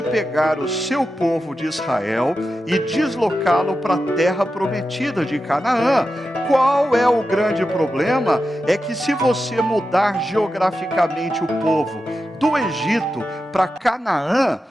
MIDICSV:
0, 0, Header, 1, 3, 480
1, 0, Start_track
1, 0, Key_signature, 2, "major"
1, 0, Tempo, 380711
1, 1519, Time_signature, 12, 3, 24, 8
1, 17370, End_track
2, 0, Start_track
2, 0, Title_t, "Balafon"
2, 0, Program_c, 0, 12
2, 55, Note_on_c, 0, 71, 98
2, 512, Note_off_c, 0, 71, 0
2, 544, Note_on_c, 0, 64, 77
2, 767, Note_on_c, 0, 66, 84
2, 798, Note_off_c, 0, 64, 0
2, 1935, Note_off_c, 0, 66, 0
2, 3429, Note_on_c, 0, 69, 114
2, 4107, Note_off_c, 0, 69, 0
2, 4159, Note_on_c, 0, 67, 102
2, 4409, Note_off_c, 0, 67, 0
2, 4416, Note_on_c, 0, 69, 101
2, 4858, Note_off_c, 0, 69, 0
2, 4883, Note_on_c, 0, 62, 69
2, 5108, Note_off_c, 0, 62, 0
2, 5129, Note_on_c, 0, 66, 86
2, 6278, Note_off_c, 0, 66, 0
2, 8017, Note_on_c, 0, 78, 101
2, 8738, Note_on_c, 0, 76, 99
2, 8754, Note_off_c, 0, 78, 0
2, 9199, Note_on_c, 0, 74, 88
2, 9228, Note_off_c, 0, 76, 0
2, 9427, Note_off_c, 0, 74, 0
2, 9451, Note_on_c, 0, 76, 82
2, 9673, Note_off_c, 0, 76, 0
2, 9701, Note_on_c, 0, 73, 90
2, 10152, Note_on_c, 0, 71, 91
2, 10189, Note_off_c, 0, 73, 0
2, 10383, Note_off_c, 0, 71, 0
2, 10413, Note_on_c, 0, 69, 87
2, 10857, Note_off_c, 0, 69, 0
2, 11118, Note_on_c, 0, 74, 82
2, 11347, Note_on_c, 0, 78, 89
2, 11371, Note_off_c, 0, 74, 0
2, 11514, Note_off_c, 0, 78, 0
2, 11514, Note_on_c, 0, 85, 79
2, 11596, Note_on_c, 0, 83, 113
2, 11605, Note_off_c, 0, 85, 0
2, 12080, Note_on_c, 0, 81, 101
2, 12096, Note_off_c, 0, 83, 0
2, 12753, Note_off_c, 0, 81, 0
2, 12787, Note_on_c, 0, 79, 95
2, 13466, Note_off_c, 0, 79, 0
2, 13523, Note_on_c, 0, 78, 80
2, 13632, Note_off_c, 0, 78, 0
2, 13755, Note_on_c, 0, 76, 101
2, 14000, Note_on_c, 0, 78, 93
2, 14008, Note_off_c, 0, 76, 0
2, 14249, Note_on_c, 0, 79, 82
2, 14250, Note_off_c, 0, 78, 0
2, 14470, Note_off_c, 0, 79, 0
2, 14484, Note_on_c, 0, 76, 100
2, 14641, Note_off_c, 0, 76, 0
2, 14642, Note_on_c, 0, 83, 68
2, 14709, Note_on_c, 0, 81, 97
2, 14728, Note_off_c, 0, 83, 0
2, 15385, Note_off_c, 0, 81, 0
2, 15680, Note_on_c, 0, 81, 93
2, 15905, Note_on_c, 0, 83, 99
2, 15928, Note_off_c, 0, 81, 0
2, 16136, Note_off_c, 0, 83, 0
2, 16140, Note_on_c, 0, 81, 85
2, 16395, Note_on_c, 0, 79, 90
2, 16398, Note_off_c, 0, 81, 0
2, 17370, Note_off_c, 0, 79, 0
2, 17370, End_track
3, 0, Start_track
3, 0, Title_t, "Kora"
3, 0, Program_c, 1, 46
3, 0, Note_on_c, 1, 50, 77
3, 0, Note_on_c, 1, 62, 67
3, 0, Note_on_c, 1, 71, 72
3, 77, Note_on_c, 1, 47, 85
3, 139, Note_off_c, 1, 50, 0
3, 551, Note_on_c, 1, 74, 74
3, 671, Note_off_c, 1, 71, 0
3, 802, Note_on_c, 1, 54, 71
3, 1285, Note_on_c, 1, 78, 59
3, 1520, Note_on_c, 1, 52, 77
3, 1582, Note_off_c, 1, 47, 0
3, 1582, Note_off_c, 1, 54, 0
3, 1948, Note_off_c, 1, 74, 0
3, 1952, Note_off_c, 1, 62, 0
3, 2012, Note_on_c, 1, 73, 70
3, 2245, Note_on_c, 1, 64, 74
3, 2249, Note_on_c, 1, 71, 63
3, 2501, Note_off_c, 1, 78, 0
3, 2730, Note_off_c, 1, 64, 0
3, 2735, Note_on_c, 1, 64, 69
3, 2980, Note_on_c, 1, 45, 78
3, 3025, Note_off_c, 1, 52, 0
3, 3451, Note_off_c, 1, 73, 0
3, 3456, Note_on_c, 1, 73, 63
3, 3693, Note_on_c, 1, 52, 82
3, 3799, Note_off_c, 1, 71, 0
3, 4183, Note_on_c, 1, 76, 56
3, 4424, Note_on_c, 1, 50, 88
3, 4468, Note_off_c, 1, 45, 0
3, 4468, Note_off_c, 1, 52, 0
3, 4499, Note_off_c, 1, 73, 0
3, 4711, Note_off_c, 1, 64, 0
3, 4901, Note_on_c, 1, 71, 75
3, 5142, Note_on_c, 1, 62, 78
3, 5144, Note_on_c, 1, 69, 66
3, 5486, Note_off_c, 1, 76, 0
3, 5614, Note_off_c, 1, 62, 0
3, 5619, Note_on_c, 1, 62, 72
3, 5851, Note_on_c, 1, 47, 80
3, 5910, Note_off_c, 1, 50, 0
3, 6341, Note_on_c, 1, 74, 66
3, 6451, Note_off_c, 1, 71, 0
3, 6577, Note_on_c, 1, 54, 72
3, 6805, Note_off_c, 1, 69, 0
3, 7047, Note_on_c, 1, 78, 56
3, 7300, Note_on_c, 1, 52, 86
3, 7306, Note_on_c, 1, 73, 76
3, 7351, Note_off_c, 1, 47, 0
3, 7351, Note_off_c, 1, 54, 0
3, 7382, Note_off_c, 1, 62, 0
3, 7382, Note_off_c, 1, 74, 0
3, 7423, Note_on_c, 1, 74, 76
3, 7532, Note_on_c, 1, 76, 70
3, 7640, Note_off_c, 1, 73, 0
3, 7645, Note_on_c, 1, 73, 76
3, 7721, Note_off_c, 1, 74, 0
3, 7774, Note_on_c, 1, 74, 73
3, 7880, Note_off_c, 1, 76, 0
3, 7885, Note_on_c, 1, 76, 71
3, 7999, Note_off_c, 1, 73, 0
3, 8001, Note_on_c, 1, 64, 75
3, 8004, Note_on_c, 1, 73, 67
3, 8080, Note_off_c, 1, 74, 0
3, 8132, Note_on_c, 1, 74, 73
3, 8244, Note_off_c, 1, 76, 0
3, 8249, Note_on_c, 1, 76, 63
3, 8263, Note_off_c, 1, 78, 0
3, 8362, Note_off_c, 1, 73, 0
3, 8367, Note_on_c, 1, 73, 74
3, 8443, Note_off_c, 1, 74, 0
3, 8502, Note_on_c, 1, 74, 73
3, 8614, Note_off_c, 1, 76, 0
3, 8619, Note_on_c, 1, 76, 59
3, 8727, Note_off_c, 1, 74, 0
3, 8729, Note_on_c, 1, 45, 84
3, 8732, Note_on_c, 1, 74, 70
3, 8792, Note_off_c, 1, 52, 0
3, 8808, Note_off_c, 1, 73, 0
3, 8850, Note_on_c, 1, 73, 58
3, 8979, Note_on_c, 1, 71, 68
3, 9085, Note_off_c, 1, 73, 0
3, 9090, Note_on_c, 1, 73, 66
3, 9166, Note_off_c, 1, 74, 0
3, 9195, Note_off_c, 1, 71, 0
3, 9200, Note_on_c, 1, 71, 73
3, 9327, Note_on_c, 1, 67, 62
3, 9451, Note_on_c, 1, 69, 66
3, 9454, Note_on_c, 1, 52, 83
3, 9564, Note_off_c, 1, 67, 0
3, 9569, Note_on_c, 1, 67, 66
3, 9693, Note_on_c, 1, 66, 69
3, 9807, Note_off_c, 1, 67, 0
3, 9812, Note_on_c, 1, 67, 67
3, 9921, Note_off_c, 1, 66, 0
3, 9922, Note_off_c, 1, 76, 0
3, 9926, Note_on_c, 1, 66, 62
3, 9977, Note_off_c, 1, 64, 0
3, 10040, Note_on_c, 1, 64, 58
3, 10173, Note_on_c, 1, 50, 89
3, 10232, Note_off_c, 1, 45, 0
3, 10232, Note_off_c, 1, 52, 0
3, 10249, Note_off_c, 1, 73, 0
3, 10750, Note_off_c, 1, 71, 0
3, 10885, Note_on_c, 1, 62, 71
3, 11112, Note_off_c, 1, 69, 0
3, 11363, Note_off_c, 1, 62, 0
3, 11368, Note_on_c, 1, 62, 70
3, 11593, Note_off_c, 1, 67, 0
3, 11609, Note_on_c, 1, 47, 72
3, 11672, Note_off_c, 1, 50, 0
3, 11769, Note_off_c, 1, 66, 0
3, 12016, Note_off_c, 1, 64, 0
3, 12093, Note_on_c, 1, 74, 72
3, 12336, Note_on_c, 1, 54, 77
3, 12806, Note_off_c, 1, 74, 0
3, 12811, Note_on_c, 1, 74, 55
3, 13043, Note_on_c, 1, 52, 74
3, 13110, Note_off_c, 1, 47, 0
3, 13110, Note_off_c, 1, 54, 0
3, 13486, Note_off_c, 1, 62, 0
3, 13524, Note_on_c, 1, 73, 77
3, 13600, Note_off_c, 1, 74, 0
3, 13756, Note_on_c, 1, 64, 74
3, 13756, Note_on_c, 1, 71, 61
3, 14242, Note_off_c, 1, 64, 0
3, 14247, Note_on_c, 1, 64, 74
3, 14483, Note_on_c, 1, 45, 80
3, 14548, Note_off_c, 1, 52, 0
3, 14961, Note_off_c, 1, 73, 0
3, 14966, Note_on_c, 1, 73, 66
3, 15208, Note_on_c, 1, 52, 76
3, 15306, Note_off_c, 1, 71, 0
3, 15691, Note_on_c, 1, 76, 62
3, 15924, Note_on_c, 1, 50, 87
3, 15986, Note_off_c, 1, 45, 0
3, 15986, Note_off_c, 1, 52, 0
3, 15999, Note_off_c, 1, 73, 0
3, 16222, Note_off_c, 1, 64, 0
3, 16641, Note_on_c, 1, 69, 65
3, 16642, Note_on_c, 1, 62, 73
3, 16994, Note_off_c, 1, 76, 0
3, 17101, Note_off_c, 1, 62, 0
3, 17106, Note_on_c, 1, 62, 70
3, 17370, Note_off_c, 1, 50, 0
3, 17370, Note_off_c, 1, 62, 0
3, 17370, Note_off_c, 1, 69, 0
3, 17370, End_track
0, 0, End_of_file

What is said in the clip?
pegar o seu povo de Israel e deslocá-lo para a terra prometida de Canaã, qual é o grande problema? É que se você mudar geograficamente o povo do Egito para Canaã,